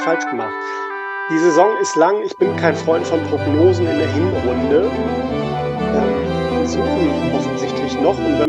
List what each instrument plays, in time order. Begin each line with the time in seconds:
Already playing: clarinet D4, flute F#5
0.01 oboe C5
0.14 oboe B4
0.27 oboe A4
0.38 clarinet G4, oboe A4, flute B5
0.90 oboe G4, flute B5
2.41 double bass section G2, cello section E3, french horn section B3, viola section G4 B4, violin section B4 G5
2.54 viola section G4 B4, violin section D5 B5
2.65 french horn section A3, viola section G4 B4, violin section A4 B4 G5
2.78 viola section G4 B4, violin section D5 B5
2.89 double bass section G2, cello section D3, french horn section B3, viola section G4 B4, violin section B4 G5
3.01 french horn section C4, viola section G4 B4, violin section C5 D5 B5
3.13 french horn section D4, viola section G4 B4, violin section B4 D5 G5
3.25 french horn section C4, viola section G4 B4, violin section C5 D5 B5
3.36 double bass section G2, cello section B2, french horn section D4, viola section G4 B4, violin section B4 D5 G5
3.49 viola section G4 B4, violin section D5 B5
3.61 french horn section B3, viola section G4 B4, violin section B4 G5
3.73 viola section G4 B4, violin section D5 B5
3.85 double bass section G2, french horn section E4, viola section G4 B4, violin section B4 E5 G5
3.98 viola section G4 B4, violin section D5 B5
4.09 french horn section D4, viola section G4 B4, violin section B4 D5 G5
4.22 viola section G4 B4, violin section D5 B5
4.33 double bass section E2, cello section C3, french horn section C4, viola section E4 G4, violin section C5 E5 G5
4.45 french horn section B3, viola section E4 G4, violin section B4 C5 E5
4.58 french horn section A3, viola section E4 G4, violin section A4 E5 G5
4.70 french horn section B3, viola section E4 G4, violin section B4 C5 E5
4.82 double bass section E2, french horn section C4, viola section E4 G4, violin section C5 E5 G5
4.94 french horn section A3, viola section E4 G4, violin section A4 C5 E5
5.06 french horn section B3, viola section E4 G4, violin section B4 E5 G5
5.18 french horn section C4, viola section E4 G4, violin section C5 E5
5.30 double bass section D2, cello section D3, french horn section A3, viola section D4 A4, violin section A4 D5 F#5
5.42 viola section F#4, violin section D5 F#5
5.53 french horn section B3, viola section D4 A4, violin section B4 D5 F#5
5.66 viola section F#4, violin section D5 F#5
5.77 double bass section D2, cello section F#3, french horn section A3, viola section D4 A4, violin section A4 D5 F#5
5.90 viola section F#4, violin section D5 F#5
6.02 french horn section B3, viola section D4 A4, violin section B4 D5 F#5
6.13 viola section F#4, violin section D5 F#5
6.25 double bass section E2, cello section E3, french horn section C4, viola section G4, violin section C5 G5
6.49 french horn section B3, violin section B4
6.72 french horn section C4, viola section G4, violin section C5 G5
6.84 french horn section D4, violin section D5
6.95 french horn section E4, violin section E5
7.07 french horn section D4, violin section D5
7.19 cello section C3, french horn section E4, viola section G4, violin section C5 E5 G5
7.32 french horn section D4, violin section D5
7.43 french horn section C4, violin section C5
7.55 french horn section B3, violin section B4
7.67 cello section C3, french horn section A3, violin section A4
7.79 french horn section G3, violin section G4
7.92 french horn section B3, violin section B4
8.05 french horn section C4, violin section C5
8.17 double bass section D2, cello section B2, french horn section E4, viola section G4 B4, violin section B4 E5 G5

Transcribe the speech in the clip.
falsch gemacht. Die Saison ist lang. Ich bin kein Freund von Prognosen in der Hinrunde. Ähm, die suchen offensichtlich noch. Und wenn